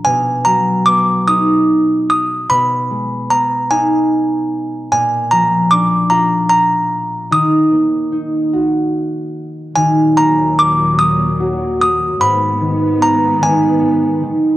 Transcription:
<<
  \new Staff \with { instrumentName = "Music box" } { \time 6/8 \key ees \minor \tempo 4. = 49 aes''8 bes''8 d'''8 dis'''4 dis'''8 | ces'''4 bes''8 aes''4 r8 | aes''8 bes''8 d'''8 bes''8 bes''4 | ees'''2 r4 |
aes''8 bes''8 d'''8 ees'''4 ees'''8 | ces'''4 bes''8 aes''4 r8 | }
  \new Staff \with { instrumentName = "Harp" } { \time 6/8 \key ees \minor b,8 fis8 b8 dis'4. | ces8 aes8 ces'8 ees'4. | bes,8 f8 d'8 f'4. | ees8 bes8 ees'8 ges'4. |
ees8 bes8 bes'8 bes8 ges'8 bes8 | aes,8 ees8 ces'8 ees8 aes8 ees8 | }
  \new Staff \with { instrumentName = "String section" } { \clef bass \time 6/8 \key ees \minor r2. | r2. | r2. | r2. |
<ees, bes, ges>2. | <aes, ees ces'>2. | }
>>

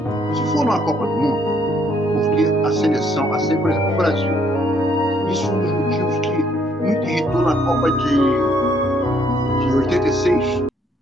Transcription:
<<
  \new Staff \with { instrumentName = "Flute section" } { \time 4/4 \key gis \minor \tempo 4 = 68 b''4 ais''4 gis''4 fis''4 | g''16 e''16 g''16 gis''16 ais''4 gis''4. dis''16 ais''16 | dis'''4 cis'''4 b''4 gis''4 | }
  \new Staff \with { instrumentName = "French horn section" } { \time 4/4 \key gis \minor <dis' gis'>2 <dis' gis'>2 | <dis' cis''>4 <dis' cis''>4 <dis' b'>2 | <dis' fis'>2 <dis' fis'>2 | }
  \new Staff \with { instrumentName = "Clarinet" } { \time 4/4 \key gis \minor dis'4 cis'4 b8 cis'8 dis'8 gis'8 | ais'4 dis'4 cis'8 b8 gis'8 r8 | fis'8 gis'4. fis'8 gis'4. | }
  \new Staff \with { instrumentName = "Grand piano" } { \time 4/4 \key gis \minor gis,16 dis16 gis16 dis'16 gis16 dis'16 gis16 dis16 gis,16 gis16 dis16 dis'16 gis16 dis'16 gis16 dis16 | g,16 g16 cis'16 dis'16 cis'16 dis'16 cis'16 g16 gis,16 dis16 b16 dis'16 gis'16 dis'16 b16 dis16 | b,,16 fis,16 b16 dis'16 fis'16 dis'16 b16 fis,16 b,,16 b16 fis,16 dis'16 fis'16 dis'16 b16 fis,16 | }
  \new Staff \with { instrumentName = "Bassoon" } { \clef bass \time 4/4 \key gis \minor b4 ais4 gis4 fis4 | g16 e16 g16 gis16 ais4 gis4. dis16 ais16 | dis'8. r16 cis'4 b4 gis4 | }
>>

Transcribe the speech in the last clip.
Se for numa Copa do Mundo, porque a seleção, a, por exemplo, o Brasil, isso foi um dos motivos que muito irritou na Copa de, de 86,